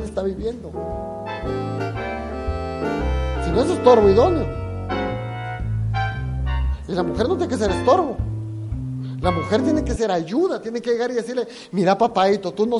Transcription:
Already playing: upright bass D2
0.39 upright bass E2
0.73 grand piano F#3 B3 E4 G#4
0.91 upright bass G#2
1.26 trumpet section E4 A4 C5 A5
1.43 upright bass A2, grand piano E3 A3 D4 G4, saxophone section C4 G4 A4 E5
1.78 saxophone section D4 G4 A#4 F5
1.95 upright bass D2, saxophone section A#3 E4 G4 D5, trumpet section E4 A4 C5 G5
2.29 saxophone section C4 G4 A4 E5
2.47 upright bass E2
2.81 grand piano E3 A3 D4 A4, saxophone section D4 G4 A#4 F5
2.99 upright bass C2, saxophone section E4 A4 C5 G5
3.35 saxophone section D4 G4 A#4 F5
3.50 upright bass G1, grand piano G3 C4 F4 A4, saxophone section D4 A4 A#4 E5
3.85 trumpet section F4 A#4 C5 A5
4.02 upright bass F1
4.55 upright bass F#1
4.89 grand piano G#3 C#4 F#4 C5, trumpet section E4 A#4 C5 F#5
5.07 upright bass A#1
5.59 upright bass A1
5.94 trumpet section F4 A4 E5 G5
6.12 upright bass C2
6.46 trumpet section F#4 C5 D5 A#5
6.64 upright bass D2
6.97 grand piano C4 F4 A#4 D5
7.16 upright bass F#2
7.67 upright bass G2, grand piano C4 F4 A#4 D5, trumpet section F4 A#4 C5 A5
8.02 muted upright bass stroke
8.19 upright bass A2
8.71 upright bass C3
9.23 upright bass G2, trumpet section E4 C5 C#5 C#6
9.58 grand piano C3 A3 D4 G4 B4
9.75 upright bass C2, grand piano E3 A3 D4

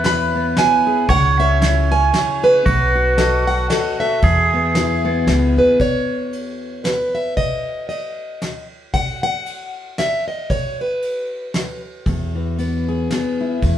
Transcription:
Already playing: upright bass E2, steel-string acoustic guitar E2 B3, pedal steel guitar B4
0.04 steel-string acoustic guitar E4 B5, snare, ride
0.35 steel-string acoustic guitar B3
0.57 steel-string acoustic guitar E4 G#5, snare, ride
0.87 steel-string acoustic guitar G#4
1.09 upright bass C#2, steel-string acoustic guitar C#3 F#5, pedal steel guitar C#5, kick, ride
1.39 steel-string acoustic guitar C#4 E5
1.61 steel-string acoustic guitar E4, snare, ride
1.91 steel-string acoustic guitar C#4 G#5
2.13 steel-string acoustic guitar E4, snare, ride
2.43 steel-string acoustic guitar G#4 B4
2.66 upright bass B1, steel-string acoustic guitar B2, pedal steel guitar F#4, kick, ride
2.95 steel-string acoustic guitar F#4
3.17 steel-string acoustic guitar A4 D#5, snare, ride
3.47 steel-string acoustic guitar F#4 F#5
3.70 steel-string acoustic guitar A4 D#5, snare, ride
4.00 steel-string acoustic guitar A4 E5
4.22 upright bass E2, steel-string acoustic guitar E2, pedal steel guitar G#4, kick, ride
4.54 steel-string acoustic guitar B3
4.75 steel-string acoustic guitar E4, snare, ride
5.05 steel-string acoustic guitar B3
5.27 upright bass C#2, steel-string acoustic guitar E4, snare, ride
5.57 upright bass D#2, steel-string acoustic guitar G#4 B4
5.80 steel-string acoustic guitar C#5, kick, ride
6.33 ride
6.84 steel-string acoustic guitar B4, snare, ride
7.15 steel-string acoustic guitar E5
7.37 steel-string acoustic guitar D#5, kick, ride
7.89 steel-string acoustic guitar D#5, ride
8.42 snare, ride
8.94 steel-string acoustic guitar F#5, kick, ride
9.23 steel-string acoustic guitar F#5
9.46 ride
9.98 steel-string acoustic guitar E5, snare, ride
10.28 steel-string acoustic guitar D#5
10.50 steel-string acoustic guitar C#5, kick, ride
10.81 steel-string acoustic guitar B4
11.02 ride
11.54 snare, ride
12.06 steel-string acoustic guitar E2, upright bass E2, kick, ride
12.35 steel-string acoustic guitar E3
12.59 steel-string acoustic guitar B3, ride
12.88 steel-string acoustic guitar G#4
13.10 steel-string acoustic guitar B3, snare, ride
13.41 steel-string acoustic guitar E4
13.62 steel-string acoustic guitar E2, upright bass E2, kick, ride

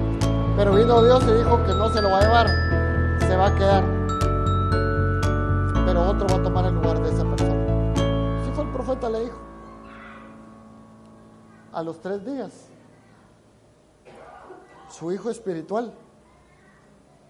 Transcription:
Already playing: picked electric bass A1, felt piano A2 E3 C#4 E4 A4 C#5 E5
0.21 picked electric bass A1, felt piano C#4 E4 A4 C#5 E5, glockenspiel C#6, clap
0.47 picked electric bass A1
0.71 picked electric bass A1, felt piano C#4 E4 A4 C#5 E5, glockenspiel E6
0.97 picked electric bass A1, glockenspiel E6
1.21 picked electric bass A1, felt piano C#4 E4 A4 C#5 F#5, clap
1.46 picked electric bass E1, felt piano B2 B3 E4 A4 B4 E5
1.72 glockenspiel E6
1.97 glockenspiel G#6
2.21 picked electric bass E1, felt piano B3 E4 A4 B4 C#5, glockenspiel A6, clap
2.46 picked electric bass E1, glockenspiel A6
2.71 picked electric bass E1, felt piano B3 E4 A4 B4 E5
2.96 picked electric bass E1
3.21 picked electric bass E1, felt piano B3 E4 A4 B4 E5, clap
3.46 picked electric bass E1, glockenspiel D6
3.71 picked electric bass F#1, felt piano F#3 A3 D4 F#4 A4 D5
4.09 glockenspiel E6
4.21 picked electric bass F#1, felt piano A3 D4 F#4 A4 D5, clap
4.46 picked electric bass F#1, glockenspiel E6
4.71 picked electric bass F#1, felt piano A3 D4 F#4 A4 C#5, glockenspiel F#6
4.97 picked electric bass F#1
5.23 picked electric bass F#1, felt piano A3 D4 F#4 A4 D5, glockenspiel D6, clap
5.49 picked electric bass F#1
5.75 picked electric bass A1, felt piano A2 E3 A3 C#4 E4 A4 C#5, glockenspiel C#6
6.28 picked electric bass A1, felt piano A3 C#4 E4 A4 C#5, clap
6.55 picked electric bass A1
6.83 picked electric bass A1, felt piano A3 C#4 E4 A4 B4
7.11 picked electric bass A1, felt piano B5
7.25 felt piano A5
7.39 picked electric bass A1, felt piano A3 C#4 E4 A4 C#5 F#5, clap
7.68 picked electric bass A1, felt piano E5
7.95 picked electric bass A1, felt piano A1 C#4 E4 A4 C#5, glockenspiel C#6, clap

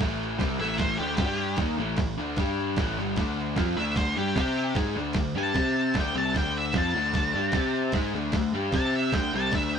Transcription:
0.00 picked electric bass A1, overdriven electric guitar A2 E3 A3, snare
0.39 picked electric bass C2, overdriven electric guitar C3 G3 C4, kick, snare, crash
0.59 picked electric bass A1, overdriven electric guitar A2 E3 A3, lead electric guitar E5
0.77 lead electric guitar C5, kick, snare, crash
0.98 picked electric bass D2, overdriven electric guitar D3 A3 D4, lead electric guitar G4
1.17 picked electric bass G2, overdriven electric guitar G3 D4 G4, lead electric guitar G4, kick, snare, crash
1.57 picked electric bass D#2, overdriven electric guitar D#3 A#3 D#4, kick, snare, crash
1.78 picked electric bass A1, overdriven electric guitar A2 E3 A3
1.97 picked electric bass A1, overdriven electric guitar A2 E3, kick, snare, crash
2.18 picked electric bass D2, overdriven electric guitar D3 A3 D4
2.36 picked electric bass G2, overdriven electric guitar G3 D4 G4, kick, snare, crash
2.76 picked electric bass A1, overdriven electric guitar A2 E3 A3, kick, snare, crash
2.98 picked electric bass G1, overdriven electric guitar G2 D3 G3
3.16 picked electric bass D2, overdriven electric guitar D3 A3 D4, kick, snare, crash
3.56 picked electric bass F2, overdriven electric guitar F3 C4 F4, kick, snare, crash
3.77 picked electric bass D2, overdriven electric guitar D3 A3 D4, lead electric guitar E5
3.96 lead electric guitar C5, kick, snare, crash
4.16 picked electric bass G2, overdriven electric guitar G3 D4 G4, lead electric guitar G4
4.36 picked electric bass C3, overdriven electric guitar C4 G4 C5, lead electric guitar G4, kick, snare, crash
4.75 picked electric bass G#2, overdriven electric guitar G#3 D#4 G#4, kick, snare, crash
4.96 picked electric bass D2, overdriven electric guitar D3 A3 D4
5.13 picked electric bass D2, overdriven electric guitar D3, kick, snare, crash
5.17 overdriven electric guitar A3
5.35 picked electric bass G2, overdriven electric guitar G3 D4 G4, lead electric guitar A5
5.54 picked electric bass C3, overdriven electric guitar C4 G4 C5, kick, snare, crash
5.94 picked electric bass D2, overdriven electric guitar D3 A3 D4, kick, snare, crash
6.00 lead electric guitar G5
6.14 picked electric bass C2, overdriven electric guitar C3 G3 C4, lead electric guitar A5
6.34 picked electric bass D2, overdriven electric guitar D3 A3 D4, lead electric guitar G5, kick, snare, crash
6.58 lead electric guitar E5
6.73 picked electric bass F2, overdriven electric guitar F3 C4 F4, kick, snare, crash
6.78 lead electric guitar A5
6.94 picked electric bass D2, overdriven electric guitar D3 A3 D4
7.14 kick, snare, crash
7.34 picked electric bass G2, overdriven electric guitar G3 D4 G4
7.52 picked electric bass C3, overdriven electric guitar C4 G4 C5, kick, snare, crash
7.92 picked electric bass G#2, overdriven electric guitar G#3 D#4 G#4, kick, snare, crash
8.14 picked electric bass D2, overdriven electric guitar D3 A3 D4
8.32 picked electric bass D2, overdriven electric guitar D3 A3, kick, snare, crash
8.53 picked electric bass G2, overdriven electric guitar G3 D4 G4
8.72 picked electric bass C3, overdriven electric guitar C4 G4 C5, lead electric guitar A5, kick, snare, crash
8.96 lead electric guitar E5
9.12 picked electric bass D2, overdriven electric guitar D3 A3 D4, lead electric guitar G5, kick, snare, crash
9.33 picked electric bass C2, overdriven electric guitar C3 G3 C4, lead electric guitar A5
9.51 picked electric bass D2, overdriven electric guitar D3 A3 D4, lead electric guitar E5, kick, snare, crash
9.75 lead electric guitar G5

